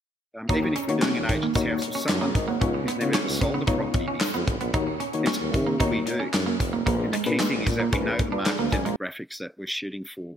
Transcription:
0.49 tuba D#2, fm electric piano A#3 D#4 F#4 C#5, clean electric guitar D#4, kick, closed hi-hat
0.63 muted clean electric guitar stroke
0.76 clean electric guitar C#4, closed hi-hat
0.89 tuba D#3, fm electric piano A#3 D#4 F#4 C#5, closed hi-hat
1.02 clean electric guitar C#4, snare, clap, closed hi-hat
1.16 tuba D#2
1.29 tuba D#3, muted clean electric guitar stroke, kick, closed hi-hat
1.43 clean electric guitar A#3
1.55 tuba D#2, fm electric piano A#3 D#4 F#4 C#5, clean electric guitar D#4, kick, closed hi-hat
1.82 muted clean electric guitar stroke, closed hi-hat
1.95 clean electric guitar C#4
2.09 tuba F#2, snare, clap, closed hi-hat
2.21 clean electric guitar A#3, fm electric piano G#4 C#5
2.35 tuba G#1, fm electric piano A#4 D#5, muted clean electric guitar stroke, kick, closed hi-hat
2.48 clean electric guitar A#3, fm electric piano C#5 F#5
2.61 tuba C#2, fm electric piano B3 D#4 F4 C#5, clean electric guitar C#4, kick, closed hi-hat
2.74 muted clean electric guitar stroke
2.88 clean electric guitar B3, closed hi-hat
3.01 tuba C#3, fm electric piano B3 D#4 F4 C#5, closed hi-hat
3.14 clean electric guitar C#4, snare, clap, closed hi-hat
3.28 tuba C#2
3.41 tuba C#3, muted clean electric guitar stroke, kick, closed hi-hat
3.54 clean electric guitar B3
3.67 tuba C#2, fm electric piano B3 D#4 F4 C#5, clean electric guitar D#4, kick, closed hi-hat
3.94 muted clean electric guitar stroke, kick, closed hi-hat
4.08 clean electric guitar C#4
4.21 snare, clap, closed hi-hat
4.34 tuba F2, clean electric guitar B3
4.48 tuba G#1, muted clean electric guitar stroke, kick, closed hi-hat
4.61 tuba A#1, clean electric guitar B3, closed hi-hat
4.74 tuba D#2, fm electric piano A#3 D#4 F#4 C#5, clean electric guitar D#4, kick, closed hi-hat
4.87 muted clean electric guitar stroke
5.00 clean electric guitar C#4, closed hi-hat
5.13 tuba D#3, fm electric piano A#3 D#4 F#4 C#5, closed hi-hat
5.27 clean electric guitar C#4, snare, clap, closed hi-hat
5.41 tuba D#2
5.54 tuba D#3, muted clean electric guitar stroke, kick, closed hi-hat
5.67 clean electric guitar A#3
5.80 tuba D#2, fm electric piano A#3 D#4 F#4 C#5, clean electric guitar D#4, kick, closed hi-hat
6.06 muted clean electric guitar stroke, closed hi-hat
6.20 clean electric guitar C#4
6.33 tuba F#2, snare, clap, closed hi-hat
6.46 clean electric guitar A#3
6.60 tuba F1, muted clean electric guitar stroke, kick, closed hi-hat
6.73 clean electric guitar A#3
6.86 tuba A#1, clean electric guitar A#3, fm electric piano A#3 D4 G#4 B4, kick, closed hi-hat
7.00 muted clean electric guitar stroke
7.13 clean electric guitar G#3, closed hi-hat
7.26 tuba A#2, fm electric piano A#3 D4 G#4 B4, closed hi-hat
7.40 clean electric guitar G#3, snare, clap, closed hi-hat
7.53 tuba A#1
7.66 tuba A#2, muted clean electric guitar stroke, kick, closed hi-hat
7.80 clean electric guitar A#3
7.93 tuba A#1, fm electric piano A#3 D4 G#4 B4, clean electric guitar C#4, kick, closed hi-hat
8.19 muted clean electric guitar stroke, kick, closed hi-hat
8.32 clean electric guitar D4, fm electric piano F4 B4
8.46 fm electric piano G#4 D5, snare, clap, closed hi-hat
8.59 tuba D2, clean electric guitar A#3, fm electric piano B4 F5
8.72 tuba G#1, fm electric piano D5 G#5, muted clean electric guitar stroke, kick, closed hi-hat
8.85 tuba A#1, clean electric guitar G#3, fm electric piano F5 A#5, closed hi-hat

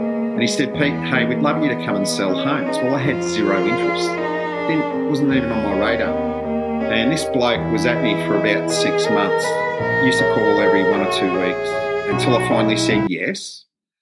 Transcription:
Already playing: grand piano G#1 G#4 B4 D#5, cello A#3
0.35 cello G#3, grand piano G#4 B4 D#5
0.74 grand piano E2, cello B3
1.13 cello A#3, grand piano G#4 B4 D#5
1.51 cello B3, grand piano G#4 B4 D#5
1.90 grand piano G#4 B4 D#5
2.28 cello C#4, grand piano G#4 B4 D#5
2.67 cello D#4, grand piano G#4 B4 D#5
3.03 grand piano F2, cello F4
3.44 grand piano G#4 A#4 D5
3.82 grand piano G#4 A#4 D5
4.18 cello D#4, grand piano G#4 A#4 D5
4.53 cello D4, grand piano G#4 A#4 D5
4.91 cello C4, grand piano G#4 A#4 D5
5.29 grand piano D#2, cello C#4
5.69 grand piano G4 A#4 D#5
6.05 cello B3, grand piano G4 A#4 D#5
6.44 cello A#3, grand piano G4 A#4 D#5
6.80 cello C#4, grand piano G4 A#4 D#5
7.18 grand piano G4 A#4 D#5
7.55 grand piano E2, cello E4
7.94 grand piano G#4 B4 D#5
8.32 grand piano G#4 B4 D#5
8.69 grand piano G#4 B4 D#5, cello G#4
9.06 grand piano G#4 B4 D#5, cello A#4
9.42 grand piano G#4 B4 D#5, cello B4
9.79 grand piano A#1, cello A#4
10.18 grand piano G#4 C#5 E5
10.57 grand piano G#4 C#5 E5
10.96 cello F#4, grand piano G#4 C#5 E5
11.34 grand piano G#4 C#5 E5, cello G#4
11.72 grand piano G#4 C#5 E5
12.11 grand piano B1, cello F#4
12.51 cello E4, grand piano G#4 D#5 G#5
12.90 grand piano C#2

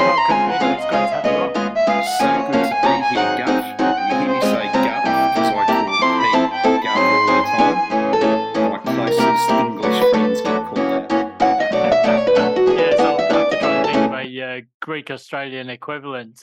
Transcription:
Already playing: upright bass G#1
0.00 violin C6
0.17 violin A#5
0.29 upright bass C#2, steel-string acoustic guitar C#3 G#3 C4 F4 G#4, violin G#5
0.49 violin F#5
0.60 steel-string acoustic guitar C#3 G#3 C4 F4 G#4, violin F5
0.79 violin D#5
0.92 steel-string acoustic guitar C#3 G#3 C4 F4 G#4, violin F5
1.11 violin E5
1.23 upright bass C#2, steel-string acoustic guitar C#3 G#3 B3 F4 G#4, violin D#5
1.54 upright bass D#2, steel-string acoustic guitar C#3 G#3 B3 F4 G#4
1.76 violin E5
1.87 upright bass F2, steel-string acoustic guitar C#3 G#3 B3 F4 G#4, violin F5
2.07 violin F#5
2.19 upright bass F#2, steel-string acoustic guitar C#3 F3 A#3 C#4 F#4, violin G#5
2.40 violin C#5
2.52 steel-string acoustic guitar C#3 F3 A#3 C#4 F#4, violin F5
2.71 violin G#5
2.83 steel-string acoustic guitar C#3 F3 A#3 C#4 F#4, violin A#5
3.02 violin G#5
3.15 upright bass G#2, steel-string acoustic guitar D#3 F#3 C4 D#4 G#4, violin F#5
3.46 steel-string acoustic guitar D#3 F#3 C4 D#4 G#4
3.79 steel-string acoustic guitar D#3 F#3 C4 D#4 G#4, violin F#5
3.97 violin G5
4.09 upright bass C#2, steel-string acoustic guitar C#3 G#3 C4 F4 G#4, violin G#5
4.28 violin C5
4.42 steel-string acoustic guitar C#3 G#3 C4 F4 G#4, violin D#5
4.63 violin G#5
4.73 steel-string acoustic guitar C#3 G#3 C4 F4 G#4, violin A#5
4.94 violin G#5
5.04 upright bass C2, steel-string acoustic guitar C3 G3 A#3 E4 G4, violin G5
5.35 steel-string acoustic guitar C3 G3 A#3 E4 G4
5.57 violin A5
5.68 steel-string acoustic guitar C3 G3 A#3 E4 G4, violin A#5
5.90 violin D6
5.99 upright bass F2, steel-string acoustic guitar F3 C4 E4 A4, violin C6
6.20 violin B5
6.33 steel-string acoustic guitar F3 C4 E4 A4, violin A5
6.53 violin G5
6.64 steel-string acoustic guitar F3 C4 E4 A4, violin A5
6.84 violin B5
6.95 upright bass G#2, steel-string acoustic guitar D#3 F#3 C4 D#4 G#4, violin C6
7.27 steel-string acoustic guitar D#3 F#3 C4 D#4 G#4
7.46 violin G#5
7.58 upright bass E2, steel-string acoustic guitar E3 B3 D4 G#4
7.90 upright bass A1, steel-string acoustic guitar C#3 E3 A3 C#4 G#4
8.13 steel-string acoustic guitar A4
8.21 steel-string acoustic guitar C#3 E3 A3 C#4 G#4 A4
8.54 steel-string acoustic guitar C#3 E3 A3 C#4 G#4
8.84 upright bass C2, steel-string acoustic guitar C3 G3 A#3 E4 G4
9.07 steel-string acoustic guitar A#4
9.17 steel-string acoustic guitar C3 G3 A#3 E4 G4 A#4
9.48 steel-string acoustic guitar C3 G3 A#3 E4 G4
9.80 upright bass D2, steel-string acoustic guitar D3 F#3 A3 D4 F#4 B4
10.02 steel-string acoustic guitar B4
10.12 upright bass D2, steel-string acoustic guitar D3 F#3 A3 D4 F#4 A4 B4
10.44 upright bass E2, steel-string acoustic guitar D3 F#3 A3 D4 F#4 B4
10.76 upright bass F#2, steel-string acoustic guitar C#3 E3 A#3 C#4 F#4
11.10 steel-string acoustic guitar C#3 E3 A#3 C#4 F#4
11.40 steel-string acoustic guitar C#3 E3 A#3 C#4 F#4 F#5
11.60 steel-string acoustic guitar D#5
11.71 upright bass B1, steel-string acoustic guitar B2 F#3 A3 D4 F#4 D5
11.92 steel-string acoustic guitar E5
12.03 steel-string acoustic guitar B2 F#3 A3 D4 F#4 D5
12.17 steel-string acoustic guitar C#5
12.27 steel-string acoustic guitar B4
12.35 steel-string acoustic guitar B2 F#3 A3 D4 F#4 A4
12.56 steel-string acoustic guitar F#4
12.66 upright bass E2, steel-string acoustic guitar E3 B3 D4 G#4
12.78 steel-string acoustic guitar B4
12.91 steel-string acoustic guitar D5
12.98 steel-string acoustic guitar E3 B3 D4 G#4 F#5
13.19 steel-string acoustic guitar E5
13.30 steel-string acoustic guitar E3 B3 D4 G#4 D5
13.51 steel-string acoustic guitar D#5
13.61 upright bass A1, steel-string acoustic guitar C#3 E3 A3 C#4 G#4 E5
13.84 steel-string acoustic guitar A4
13.92 upright bass B1, steel-string acoustic guitar C#3 E3 A3 C#4 G#4

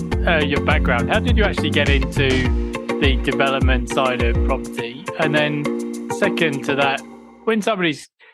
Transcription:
0.12 fingered electric bass F2, marimba A3 C4 F4 A4, clean electric guitar F4 A4, kick, low conga, shaker
0.41 clean electric guitar A4 C5, shaker
0.56 fingered electric bass F2, marimba A3 C4 F4 A4, clean electric guitar F4 A4, cross-stick, high conga, shaker
0.70 clean electric guitar A4 C5, kick, shaker
0.86 high conga
0.99 marimba A3 C4 F4 A4, low conga, shaker
1.14 fingered electric bass F2, shaker
1.28 kick, low conga, shaker
1.44 clean electric guitar F4 A4
1.57 fingered electric bass G2, marimba A3 C4 F4 A4, clean electric guitar F4 A4, cross-stick, shaker
1.73 shaker
1.87 kick, snare, high conga, shaker
2.02 clean electric guitar A4 C5, high conga
2.16 fingered electric bass F1, clean electric guitar F4 A4, mid tom, low conga, shaker
2.31 snare, high conga, shaker
2.45 marimba A#3 D4 F4 A#4, clean electric guitar F4 A#4, kick, shaker
2.74 clean electric guitar A4 C5, shaker
2.89 marimba A#3 D4 F4 A#4, clean electric guitar G4 A#4, cross-stick, shaker
3.03 clean electric guitar F4 C5, kick, shaker
3.32 marimba A#3 D4 F4 A#4, cross-stick, shaker
3.47 shaker
3.61 kick, shaker
3.90 marimba A#3 D4 F4 A#4, clean electric guitar G4 A#4, shaker
4.06 cross-stick, shaker
4.20 clean electric guitar F4 C5, kick, cross-stick, shaker
4.35 marimba A#3 D4 F4 A#4, kick
4.49 shaker
4.65 shaker
4.78 clean electric guitar F4 A#4, shaker
5.07 clean electric guitar A4 C5, shaker
5.22 marimba A#3 D4 F4 A#4, clean electric guitar G4 A#4, cross-stick, shaker
5.37 clean electric guitar F4 C5, shaker
5.65 marimba A#3 D4 F4 A#4, cross-stick, shaker
5.80 shaker
5.94 shaker
6.10 clean electric guitar G4 A#4
6.23 marimba A#3 D4 F4 A#4, clean electric guitar G4 A#4, cross-stick, shaker
6.39 shaker
6.53 shaker
6.69 clean electric guitar A4 C5
6.82 clean electric guitar G4 A#4, cross-stick, shaker
6.98 shaker

